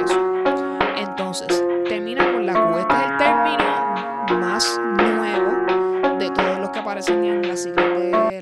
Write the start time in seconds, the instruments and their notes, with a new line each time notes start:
Already playing: upright piano A#2 F#3
0.09 sub bass D#1, upright piano F#3, closed hi-hat
0.45 sub bass D#1, upright piano C#4, closed hi-hat, shaker
0.81 snare, closed hi-hat
1.17 shaker
1.49 sub bass F1, upright piano F3, closed hi-hat
1.85 shaker
2.19 upright piano F3, snare, closed hi-hat
2.55 upright piano A3, shaker
2.89 sub bass A#1, upright piano C#3, closed hi-hat
3.25 upright piano A#3, closed hi-hat, shaker
3.59 snare, closed hi-hat
3.96 shaker
4.28 sub bass A#1, upright piano A#2, closed hi-hat
4.64 shaker
4.99 upright piano A#2, snare, closed hi-hat
5.33 upright piano F#3, shaker
5.67 sub bass D#1, upright piano F#3, closed hi-hat
6.03 sub bass D#1, upright piano C#4, closed hi-hat, shaker
6.39 snare, closed hi-hat
6.75 shaker
7.07 sub bass F1, upright piano F3, closed hi-hat
7.43 closed hi-hat, shaker
7.77 upright piano F3, snare, closed hi-hat
8.13 upright piano A3, shaker